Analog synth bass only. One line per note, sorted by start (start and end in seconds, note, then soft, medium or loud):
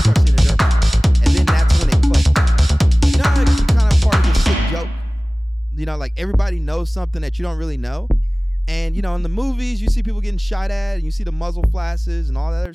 0.05 0.12 A2 medium
0.38 0.45 A1 medium
0.49 0.56 A1 medium
0.82 0.89 A1 loud
0.93 1.00 A1 medium
1.26 1.33 D2 loud
1.37 1.44 D2 medium
1.70 1.77 D2 loud
1.81 1.88 D1 medium
2.14 2.22 D2 medium
2.25 2.33 D2 medium
2.58 2.66 D2 loud
2.69 2.77 D2 medium
3.03 3.10 D2 loud
3.14 3.21 D2 medium
3.47 3.54 D2 loud
3.58 3.65 D1 medium
3.91 3.98 D2 medium
4.02 4.09 D2 medium
4.35 4.42 D1 medium
4.46 4.53 D2 medium
4.57 6.31 A1 medium
6.33 8.08 A1 medium
8.10 9.84 F1 medium
9.86 11.61 F1 medium
11.63 12.65 A1 medium